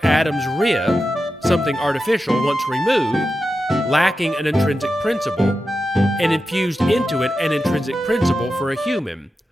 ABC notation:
X:1
M:4/4
L:1/16
Q:1/4=106
K:Flyd
V:1 name="Bandoneon"
e2 g2 f2 e2 d2 e2 a2 b2 | c'3 a3 g2 ^f2 e2 c2 d2 | e2 d4 f2 g4 A2 B2 | c2 e2 d2 c2 B2 c2 c2 d2 |]
V:2 name="Nylon-string guitar" clef=bass
[F,,C,F,A,CF]2 z4 [F,,C,F,A,CF]2 z2 [F,,C,F,A,CF]2 z4 | [D,A,C^F]2 z4 [D,A,CF]2 z2 [D,A,CF]2 z4 | [G,,B,,D,G,B,G]2 z4 [G,,B,,D,G,B,G]2 z2 [G,,B,,D,G,B,G]2 z4 | [F,,C,F,A,CF]2 z4 [F,,C,F,A,CF]2 z2 [F,,C,F,A,CF]2 z4 |]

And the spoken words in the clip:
Adam's rib, something artificial once removed, lacking an intrinsic principle, and infused into it an intrinsic principle for a human,